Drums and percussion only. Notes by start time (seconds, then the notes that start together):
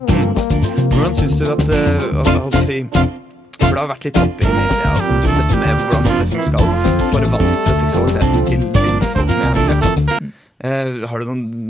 0.08 kick, snare, closed hi-hat, shekere
0.24 closed hi-hat
0.36 kick, snare, closed hi-hat, shekere
0.50 kick, snare, closed hi-hat
0.62 closed hi-hat, shekere
0.78 snare, closed hi-hat
0.91 kick, open hi-hat, shekere
1.06 closed hi-hat
1.18 kick, closed hi-hat, shekere
1.32 closed hi-hat
1.44 closed hi-hat, shekere
1.59 snare, closed hi-hat
1.71 kick, closed hi-hat, shekere
1.86 snare, closed hi-hat
1.99 snare, closed hi-hat, shekere
2.14 closed hi-hat
2.24 kick, snare, shekere
2.52 kick, snare, shekere
2.94 kick, snare, shekere
3.61 kick, snare, shekere
4.15 kick, snare, shekere
4.41 kick, ride bell, shekere
4.58 snare
4.70 kick, snare, ride bell, shekere
4.85 kick, snare
4.96 ride bell, shekere
5.24 kick, open hi-hat, shekere
5.39 snare
5.51 kick, ride bell, shekere
5.67 snare
5.78 snare, ride bell, shekere
5.92 snare, ride bell
6.05 kick, ride bell, shekere
6.19 snare
6.31 ride bell, shekere
6.58 kick, ride bell, shekere
6.86 kick, snare, ride bell, shekere
6.99 kick, snare, ride bell
7.12 ride bell, shekere
7.26 snare
7.39 kick, open hi-hat, shekere
7.53 ride bell
7.66 kick, ride bell, shekere
7.94 snare, ride bell, shekere
8.07 snare, ride bell
8.21 kick, ride bell, shekere
8.35 snare
8.47 ride bell, shekere
8.62 ride bell
8.74 kick, snare, ride bell, shekere
9.02 kick, snare, ride bell, shekere
9.16 kick, snare
9.29 ride bell, shekere
9.43 snare
9.56 kick, open hi-hat, shekere
9.71 snare
9.83 kick, snare, ride bell, shekere
9.97 snare
10.10 snare, ride bell, shekere